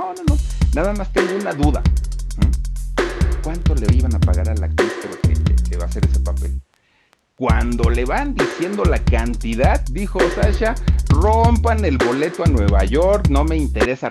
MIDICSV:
0, 0, Header, 1, 3, 480
1, 0, Start_track
1, 0, Tempo, 451128
1, 295, Time_signature, 4, 2, 24, 8
1, 14745, End_track
2, 0, Start_track
2, 0, Title_t, "808-style bass"
2, 0, Program_c, 0, 38
2, 295, Note_on_c, 0, 29, 108
2, 641, Note_off_c, 0, 29, 0
2, 655, Note_on_c, 0, 29, 104
2, 1231, Note_off_c, 0, 29, 0
2, 1734, Note_on_c, 0, 29, 113
2, 1965, Note_off_c, 0, 29, 0
2, 1974, Note_on_c, 0, 29, 106
2, 2551, Note_off_c, 0, 29, 0
2, 2575, Note_on_c, 0, 29, 107
2, 3381, Note_off_c, 0, 29, 0
2, 3415, Note_on_c, 0, 29, 105
2, 3876, Note_off_c, 0, 29, 0
2, 3895, Note_on_c, 0, 29, 105
2, 4125, Note_off_c, 0, 29, 0
2, 4135, Note_on_c, 0, 39, 114
2, 4481, Note_off_c, 0, 39, 0
2, 4495, Note_on_c, 0, 39, 102
2, 5071, Note_off_c, 0, 39, 0
2, 5575, Note_on_c, 0, 39, 113
2, 5805, Note_off_c, 0, 39, 0
2, 5815, Note_on_c, 0, 34, 105
2, 6391, Note_off_c, 0, 34, 0
2, 6415, Note_on_c, 0, 36, 105
2, 6991, Note_off_c, 0, 36, 0
2, 7975, Note_on_c, 0, 29, 108
2, 8321, Note_off_c, 0, 29, 0
2, 8335, Note_on_c, 0, 29, 105
2, 8911, Note_off_c, 0, 29, 0
2, 9415, Note_on_c, 0, 29, 113
2, 9645, Note_off_c, 0, 29, 0
2, 9655, Note_on_c, 0, 29, 104
2, 10231, Note_off_c, 0, 29, 0
2, 10255, Note_on_c, 0, 29, 103
2, 11061, Note_off_c, 0, 29, 0
2, 11095, Note_on_c, 0, 29, 111
2, 11556, Note_off_c, 0, 29, 0
2, 11575, Note_on_c, 0, 29, 106
2, 11805, Note_off_c, 0, 29, 0
2, 11815, Note_on_c, 0, 39, 110
2, 12160, Note_off_c, 0, 39, 0
2, 12175, Note_on_c, 0, 39, 102
2, 12751, Note_off_c, 0, 39, 0
2, 13255, Note_on_c, 0, 39, 114
2, 13486, Note_off_c, 0, 39, 0
2, 13496, Note_on_c, 0, 34, 105
2, 14072, Note_off_c, 0, 34, 0
2, 14095, Note_on_c, 0, 36, 101
2, 14745, Note_off_c, 0, 36, 0
2, 14745, End_track
3, 0, Start_track
3, 0, Title_t, "Drums"
3, 177, Note_on_c, 9, 42, 75
3, 283, Note_off_c, 9, 42, 0
3, 295, Note_on_c, 9, 36, 127
3, 295, Note_on_c, 9, 42, 78
3, 295, Note_on_c, 9, 49, 109
3, 402, Note_off_c, 9, 36, 0
3, 402, Note_off_c, 9, 42, 0
3, 402, Note_off_c, 9, 49, 0
3, 413, Note_on_c, 9, 42, 66
3, 520, Note_off_c, 9, 42, 0
3, 534, Note_on_c, 9, 42, 80
3, 640, Note_off_c, 9, 42, 0
3, 654, Note_on_c, 9, 36, 102
3, 654, Note_on_c, 9, 42, 64
3, 761, Note_off_c, 9, 36, 0
3, 761, Note_off_c, 9, 42, 0
3, 774, Note_on_c, 9, 42, 89
3, 880, Note_off_c, 9, 42, 0
3, 896, Note_on_c, 9, 42, 60
3, 1002, Note_off_c, 9, 42, 0
3, 1016, Note_on_c, 9, 42, 69
3, 1123, Note_off_c, 9, 42, 0
3, 1251, Note_on_c, 9, 42, 80
3, 1254, Note_on_c, 9, 38, 124
3, 1357, Note_off_c, 9, 42, 0
3, 1361, Note_off_c, 9, 38, 0
3, 1373, Note_on_c, 9, 42, 65
3, 1479, Note_off_c, 9, 42, 0
3, 1494, Note_on_c, 9, 42, 90
3, 1601, Note_off_c, 9, 42, 0
3, 1611, Note_on_c, 9, 42, 60
3, 1717, Note_off_c, 9, 42, 0
3, 1734, Note_on_c, 9, 36, 87
3, 1737, Note_on_c, 9, 42, 71
3, 1840, Note_off_c, 9, 36, 0
3, 1844, Note_off_c, 9, 42, 0
3, 1854, Note_on_c, 9, 42, 56
3, 1961, Note_off_c, 9, 42, 0
3, 1974, Note_on_c, 9, 36, 102
3, 2081, Note_off_c, 9, 36, 0
3, 2094, Note_on_c, 9, 42, 76
3, 2174, Note_off_c, 9, 42, 0
3, 2174, Note_on_c, 9, 42, 63
3, 2255, Note_off_c, 9, 42, 0
3, 2255, Note_on_c, 9, 42, 48
3, 2333, Note_off_c, 9, 42, 0
3, 2333, Note_on_c, 9, 42, 63
3, 2439, Note_off_c, 9, 42, 0
3, 2454, Note_on_c, 9, 42, 81
3, 2560, Note_off_c, 9, 42, 0
3, 2575, Note_on_c, 9, 36, 100
3, 2575, Note_on_c, 9, 42, 61
3, 2681, Note_off_c, 9, 36, 0
3, 2681, Note_off_c, 9, 42, 0
3, 2694, Note_on_c, 9, 42, 89
3, 2801, Note_off_c, 9, 42, 0
3, 2817, Note_on_c, 9, 42, 62
3, 2923, Note_off_c, 9, 42, 0
3, 2937, Note_on_c, 9, 46, 74
3, 3043, Note_off_c, 9, 46, 0
3, 3172, Note_on_c, 9, 42, 81
3, 3176, Note_on_c, 9, 38, 120
3, 3278, Note_off_c, 9, 42, 0
3, 3282, Note_off_c, 9, 38, 0
3, 3293, Note_on_c, 9, 42, 65
3, 3400, Note_off_c, 9, 42, 0
3, 3415, Note_on_c, 9, 36, 97
3, 3415, Note_on_c, 9, 42, 89
3, 3522, Note_off_c, 9, 36, 0
3, 3522, Note_off_c, 9, 42, 0
3, 3531, Note_on_c, 9, 42, 58
3, 3638, Note_off_c, 9, 42, 0
3, 3657, Note_on_c, 9, 42, 70
3, 3764, Note_off_c, 9, 42, 0
3, 3774, Note_on_c, 9, 42, 58
3, 3881, Note_off_c, 9, 42, 0
3, 3895, Note_on_c, 9, 36, 102
3, 4001, Note_off_c, 9, 36, 0
3, 4015, Note_on_c, 9, 42, 77
3, 4095, Note_off_c, 9, 42, 0
3, 4095, Note_on_c, 9, 42, 62
3, 4135, Note_on_c, 9, 36, 127
3, 4175, Note_off_c, 9, 42, 0
3, 4175, Note_on_c, 9, 42, 48
3, 4241, Note_off_c, 9, 36, 0
3, 4253, Note_off_c, 9, 42, 0
3, 4253, Note_on_c, 9, 42, 65
3, 4360, Note_off_c, 9, 42, 0
3, 4374, Note_on_c, 9, 42, 85
3, 4481, Note_off_c, 9, 42, 0
3, 4495, Note_on_c, 9, 36, 101
3, 4495, Note_on_c, 9, 42, 61
3, 4601, Note_off_c, 9, 36, 0
3, 4601, Note_off_c, 9, 42, 0
3, 4614, Note_on_c, 9, 42, 90
3, 4720, Note_off_c, 9, 42, 0
3, 4736, Note_on_c, 9, 42, 60
3, 4842, Note_off_c, 9, 42, 0
3, 4857, Note_on_c, 9, 42, 65
3, 4964, Note_off_c, 9, 42, 0
3, 5092, Note_on_c, 9, 42, 78
3, 5096, Note_on_c, 9, 38, 119
3, 5198, Note_off_c, 9, 42, 0
3, 5202, Note_off_c, 9, 38, 0
3, 5214, Note_on_c, 9, 42, 67
3, 5320, Note_off_c, 9, 42, 0
3, 5336, Note_on_c, 9, 42, 89
3, 5442, Note_off_c, 9, 42, 0
3, 5452, Note_on_c, 9, 42, 58
3, 5558, Note_off_c, 9, 42, 0
3, 5575, Note_on_c, 9, 36, 83
3, 5578, Note_on_c, 9, 42, 69
3, 5681, Note_off_c, 9, 36, 0
3, 5684, Note_off_c, 9, 42, 0
3, 5696, Note_on_c, 9, 42, 59
3, 5802, Note_off_c, 9, 42, 0
3, 5815, Note_on_c, 9, 36, 99
3, 5922, Note_off_c, 9, 36, 0
3, 5935, Note_on_c, 9, 42, 80
3, 6015, Note_off_c, 9, 42, 0
3, 6015, Note_on_c, 9, 42, 63
3, 6095, Note_off_c, 9, 42, 0
3, 6095, Note_on_c, 9, 42, 46
3, 6174, Note_off_c, 9, 42, 0
3, 6174, Note_on_c, 9, 42, 62
3, 6280, Note_off_c, 9, 42, 0
3, 6294, Note_on_c, 9, 42, 81
3, 6400, Note_off_c, 9, 42, 0
3, 6415, Note_on_c, 9, 36, 97
3, 6415, Note_on_c, 9, 42, 61
3, 6521, Note_off_c, 9, 36, 0
3, 6521, Note_off_c, 9, 42, 0
3, 6534, Note_on_c, 9, 42, 88
3, 6640, Note_off_c, 9, 42, 0
3, 6656, Note_on_c, 9, 42, 59
3, 6762, Note_off_c, 9, 42, 0
3, 6777, Note_on_c, 9, 46, 72
3, 6884, Note_off_c, 9, 46, 0
3, 7975, Note_on_c, 9, 36, 126
3, 7975, Note_on_c, 9, 42, 79
3, 8082, Note_off_c, 9, 36, 0
3, 8082, Note_off_c, 9, 42, 0
3, 8094, Note_on_c, 9, 42, 64
3, 8201, Note_off_c, 9, 42, 0
3, 8214, Note_on_c, 9, 42, 82
3, 8321, Note_off_c, 9, 42, 0
3, 8335, Note_on_c, 9, 36, 100
3, 8335, Note_on_c, 9, 42, 61
3, 8441, Note_off_c, 9, 36, 0
3, 8441, Note_off_c, 9, 42, 0
3, 8454, Note_on_c, 9, 42, 90
3, 8560, Note_off_c, 9, 42, 0
3, 8576, Note_on_c, 9, 42, 62
3, 8683, Note_off_c, 9, 42, 0
3, 8697, Note_on_c, 9, 42, 66
3, 8803, Note_off_c, 9, 42, 0
3, 8931, Note_on_c, 9, 42, 79
3, 8935, Note_on_c, 9, 38, 122
3, 9038, Note_off_c, 9, 42, 0
3, 9041, Note_off_c, 9, 38, 0
3, 9053, Note_on_c, 9, 42, 67
3, 9160, Note_off_c, 9, 42, 0
3, 9175, Note_on_c, 9, 42, 90
3, 9281, Note_off_c, 9, 42, 0
3, 9291, Note_on_c, 9, 42, 60
3, 9398, Note_off_c, 9, 42, 0
3, 9414, Note_on_c, 9, 36, 85
3, 9418, Note_on_c, 9, 42, 73
3, 9521, Note_off_c, 9, 36, 0
3, 9524, Note_off_c, 9, 42, 0
3, 9535, Note_on_c, 9, 42, 59
3, 9641, Note_off_c, 9, 42, 0
3, 9655, Note_on_c, 9, 36, 105
3, 9761, Note_off_c, 9, 36, 0
3, 9775, Note_on_c, 9, 42, 77
3, 9854, Note_off_c, 9, 42, 0
3, 9854, Note_on_c, 9, 42, 64
3, 9935, Note_off_c, 9, 42, 0
3, 9935, Note_on_c, 9, 42, 47
3, 10013, Note_off_c, 9, 42, 0
3, 10013, Note_on_c, 9, 42, 63
3, 10120, Note_off_c, 9, 42, 0
3, 10134, Note_on_c, 9, 42, 81
3, 10241, Note_off_c, 9, 42, 0
3, 10255, Note_on_c, 9, 36, 99
3, 10255, Note_on_c, 9, 42, 62
3, 10361, Note_off_c, 9, 36, 0
3, 10361, Note_off_c, 9, 42, 0
3, 10374, Note_on_c, 9, 42, 89
3, 10480, Note_off_c, 9, 42, 0
3, 10495, Note_on_c, 9, 42, 60
3, 10602, Note_off_c, 9, 42, 0
3, 10616, Note_on_c, 9, 46, 73
3, 10723, Note_off_c, 9, 46, 0
3, 10851, Note_on_c, 9, 42, 78
3, 10854, Note_on_c, 9, 38, 121
3, 10957, Note_off_c, 9, 42, 0
3, 10961, Note_off_c, 9, 38, 0
3, 10972, Note_on_c, 9, 42, 67
3, 11079, Note_off_c, 9, 42, 0
3, 11094, Note_on_c, 9, 42, 86
3, 11095, Note_on_c, 9, 36, 96
3, 11200, Note_off_c, 9, 42, 0
3, 11201, Note_off_c, 9, 36, 0
3, 11210, Note_on_c, 9, 42, 60
3, 11317, Note_off_c, 9, 42, 0
3, 11337, Note_on_c, 9, 42, 69
3, 11443, Note_off_c, 9, 42, 0
3, 11454, Note_on_c, 9, 42, 60
3, 11561, Note_off_c, 9, 42, 0
3, 11575, Note_on_c, 9, 36, 100
3, 11681, Note_off_c, 9, 36, 0
3, 11695, Note_on_c, 9, 42, 77
3, 11775, Note_off_c, 9, 42, 0
3, 11775, Note_on_c, 9, 42, 63
3, 11815, Note_on_c, 9, 36, 127
3, 11855, Note_off_c, 9, 42, 0
3, 11855, Note_on_c, 9, 42, 46
3, 11921, Note_off_c, 9, 36, 0
3, 11933, Note_off_c, 9, 42, 0
3, 11933, Note_on_c, 9, 42, 65
3, 12040, Note_off_c, 9, 42, 0
3, 12054, Note_on_c, 9, 42, 82
3, 12161, Note_off_c, 9, 42, 0
3, 12175, Note_on_c, 9, 36, 99
3, 12175, Note_on_c, 9, 42, 61
3, 12281, Note_off_c, 9, 36, 0
3, 12282, Note_off_c, 9, 42, 0
3, 12295, Note_on_c, 9, 42, 90
3, 12401, Note_off_c, 9, 42, 0
3, 12417, Note_on_c, 9, 42, 61
3, 12523, Note_off_c, 9, 42, 0
3, 12537, Note_on_c, 9, 42, 68
3, 12644, Note_off_c, 9, 42, 0
3, 12771, Note_on_c, 9, 42, 75
3, 12775, Note_on_c, 9, 38, 116
3, 12878, Note_off_c, 9, 42, 0
3, 12881, Note_off_c, 9, 38, 0
3, 12894, Note_on_c, 9, 42, 65
3, 13000, Note_off_c, 9, 42, 0
3, 13016, Note_on_c, 9, 42, 88
3, 13123, Note_off_c, 9, 42, 0
3, 13132, Note_on_c, 9, 42, 60
3, 13238, Note_off_c, 9, 42, 0
3, 13255, Note_on_c, 9, 36, 86
3, 13259, Note_on_c, 9, 42, 71
3, 13361, Note_off_c, 9, 36, 0
3, 13365, Note_off_c, 9, 42, 0
3, 13377, Note_on_c, 9, 42, 58
3, 13483, Note_off_c, 9, 42, 0
3, 13496, Note_on_c, 9, 36, 101
3, 13602, Note_off_c, 9, 36, 0
3, 13616, Note_on_c, 9, 42, 78
3, 13696, Note_off_c, 9, 42, 0
3, 13696, Note_on_c, 9, 42, 63
3, 13776, Note_off_c, 9, 42, 0
3, 13776, Note_on_c, 9, 42, 46
3, 13854, Note_off_c, 9, 42, 0
3, 13854, Note_on_c, 9, 42, 62
3, 13961, Note_off_c, 9, 42, 0
3, 13976, Note_on_c, 9, 42, 81
3, 14082, Note_off_c, 9, 42, 0
3, 14095, Note_on_c, 9, 36, 98
3, 14096, Note_on_c, 9, 42, 62
3, 14202, Note_off_c, 9, 36, 0
3, 14202, Note_off_c, 9, 42, 0
3, 14215, Note_on_c, 9, 42, 92
3, 14322, Note_off_c, 9, 42, 0
3, 14338, Note_on_c, 9, 42, 61
3, 14444, Note_off_c, 9, 42, 0
3, 14458, Note_on_c, 9, 46, 74
3, 14565, Note_off_c, 9, 46, 0
3, 14693, Note_on_c, 9, 42, 76
3, 14696, Note_on_c, 9, 38, 118
3, 14745, Note_off_c, 9, 38, 0
3, 14745, Note_off_c, 9, 42, 0
3, 14745, End_track
0, 0, End_of_file